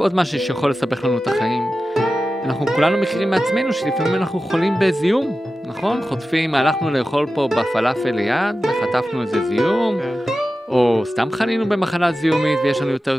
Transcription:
Already playing: G2 F4 D5
0.33 B3
0.59 G2
1.03 B4
1.27 G2 A4
1.72 F4
1.96 C3 G3 A#3 E4 G4 A#4
2.42 E4
2.67 C3 C5
3.12 A#3
3.36 C3 C5
3.82 G4
4.00 A4
4.05 C3 A#4
4.50 E4 A4
4.75 C3
5.22 E4
5.45 C3
5.82 G4
5.90 A#3
6.14 C3
6.59 G4
6.81 C3
7.27 E4
7.51 G2 B4
7.96 F4
8.21 G2
8.63 B3 B4
8.87 G2
9.13 A4
9.32 F4 A4
9.57 G2 B4
10.03 F4
10.26 D3 D5
10.72 F#4
10.94 D3
11.40 C4
11.64 D3
12.09 A4
12.32 D3 C5
12.76 F#4
12.81 B4

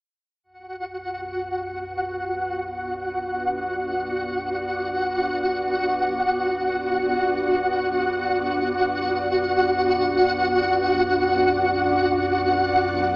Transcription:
0.43 B1 F#2 B3 F#4 F#5
0.96 F#4
1.98 D4
2.18 D5

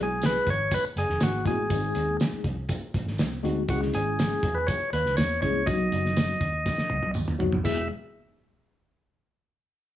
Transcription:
Already playing: B1 G#3 B3 E4 G#4
0.03 G#4
0.22 snare, closed hi-hat, tambourine, high conga
0.26 B4
0.47 G#1 C#5, kick, closed hi-hat, muted conga, low conga
0.71 B4, kick, closed hi-hat, tambourine, muted conga
0.96 F#1 G#4, closed hi-hat, muted conga
1.09 E1, snare
1.21 G#1 F#4, snare, closed hi-hat, tambourine, high conga
1.45 A1 G#3 B3 E4 F#4 G#4, kick, closed hi-hat, high conga
1.70 G#1 G#3 C4 D#4 G#4, kick, closed hi-hat, tambourine
1.95 D#2, closed hi-hat, muted conga
2.20 snare, closed hi-hat, tambourine, high conga
2.33 muted fingered electric bass stroke
2.44 C2, kick, closed hi-hat, low conga
2.69 kick, closed hi-hat, tambourine, muted conga
2.94 A1, kick, closed hi-hat, muted conga
3.06 G#1, snare
3.18 C2, snare, closed hi-hat, tambourine, high conga
3.43 D2 G#3 C4 D#4 F#4, closed hi-hat, high conga
3.68 C#2 G#3 C#4 E4 F#4 G4, kick, closed hi-hat, tambourine
3.76 G#4
3.82 snare
3.93 G#1 G#4, closed hi-hat, muted conga
4.19 snare, closed hi-hat, tambourine, high conga
4.43 E2, kick, closed hi-hat, muted conga, low conga
4.55 B4
4.67 C#5, kick, closed hi-hat, tambourine, muted conga
4.93 D#2 B4, closed hi-hat, muted conga
5.05 C#2, snare
5.17 E2 C#5, snare, closed hi-hat, tambourine, high conga
5.42 C2 G#3 C#4 E4 G#4 C#5, kick, closed hi-hat, high conga
5.66 B1 F#3 B3 D4 F#4 D#5, kick, closed hi-hat, tambourine
5.73 D#4
5.92 F#1, closed hi-hat, muted conga
6.06 snare
6.16 snare, closed hi-hat, tambourine, high conga
6.41 D#2, kick, closed hi-hat
6.66 kick, snare, tambourine, muted conga
6.78 snare
6.90 C#2, high tom, muted conga, low conga
7.03 B1, high tom
7.14 D#2, mid tom, tambourine, high conga
7.28 mid tom
7.38 F2 F#3 B3 D#4 F#4, floor tom, high conga
7.53 floor tom
7.64 E1 G#3 B3 E4 G#4 E5, kick, crash, tambourine, muted conga

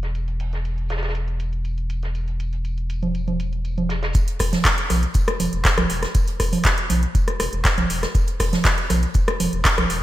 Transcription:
Already playing: E1
0.03 snare, closed hi-hat
0.15 closed hi-hat, tambourine
0.28 closed hi-hat
0.40 closed hi-hat, open hi-hat
0.53 snare, closed hi-hat
0.65 closed hi-hat, tambourine
0.78 closed hi-hat
0.89 snare, closed hi-hat, tambourine
0.96 snare, tambourine
1.02 snare, closed hi-hat, tambourine
1.09 snare, tambourine
1.15 closed hi-hat, tambourine
1.28 closed hi-hat
1.39 closed hi-hat, tambourine
1.53 closed hi-hat
1.64 closed hi-hat, tambourine
1.78 closed hi-hat
1.90 closed hi-hat, tambourine
2.03 snare, closed hi-hat
2.15 closed hi-hat, tambourine
2.28 closed hi-hat
2.40 closed hi-hat, tambourine
2.53 closed hi-hat
2.65 closed hi-hat, tambourine
2.78 closed hi-hat
2.89 closed hi-hat, tambourine
3.03 closed hi-hat, low conga
3.15 closed hi-hat, tambourine
3.28 closed hi-hat, low conga
3.40 closed hi-hat, tambourine
3.53 closed hi-hat
3.65 closed hi-hat, tambourine
3.78 closed hi-hat, low conga
3.89 snare, closed hi-hat, tambourine
4.03 snare, closed hi-hat, tambourine
4.15 kick, closed hi-hat, tambourine
4.28 closed hi-hat
4.39 E1, kick, cross-stick, open hi-hat
4.53 snare, closed hi-hat, low conga
4.65 kick, snare, clap, closed hi-hat, tambourine
4.78 closed hi-hat
4.90 B1, cross-stick, open hi-hat, tambourine, low conga
5.03 closed hi-hat
5.14 kick, closed hi-hat, tambourine
5.28 cross-stick, closed hi-hat
5.40 E1, open hi-hat, tambourine, low conga
5.53 E1, closed hi-hat
5.65 kick, cross-stick, snare, clap, closed hi-hat, tambourine
5.78 B1, cross-stick, closed hi-hat, low conga
5.90 E1, open hi-hat, tambourine
6.03 cross-stick, snare, closed hi-hat
6.15 kick, closed hi-hat, tambourine
6.28 closed hi-hat
6.40 E1, kick, cross-stick, open hi-hat, tambourine
6.53 closed hi-hat, open hi-hat, low conga
6.64 kick, snare, clap, closed hi-hat, tambourine
6.78 closed hi-hat
6.90 B1, open hi-hat, tambourine, low conga
7.03 closed hi-hat
7.15 kick, closed hi-hat, tambourine
7.28 cross-stick, closed hi-hat
7.40 E1, cross-stick, open hi-hat, tambourine
7.53 E1, closed hi-hat
7.65 kick, cross-stick, snare, clap, closed hi-hat, tambourine
7.78 B1, closed hi-hat, low conga
7.90 E1, open hi-hat, tambourine
8.02 cross-stick, snare, closed hi-hat
8.14 kick, closed hi-hat, tambourine
8.27 closed hi-hat
8.39 E1, kick, cross-stick, open hi-hat
8.53 snare, closed hi-hat, low conga
8.65 kick, snare, clap, closed hi-hat, tambourine
8.78 closed hi-hat
8.90 B1, cross-stick, open hi-hat, tambourine, low conga
9.03 closed hi-hat
9.14 kick, closed hi-hat, tambourine
9.28 cross-stick, closed hi-hat
9.40 E1, open hi-hat, tambourine, low conga
9.53 E1, closed hi-hat
9.64 kick, cross-stick, snare, clap, closed hi-hat, tambourine
9.78 B1, cross-stick, closed hi-hat, low conga
9.90 E1, open hi-hat, tambourine

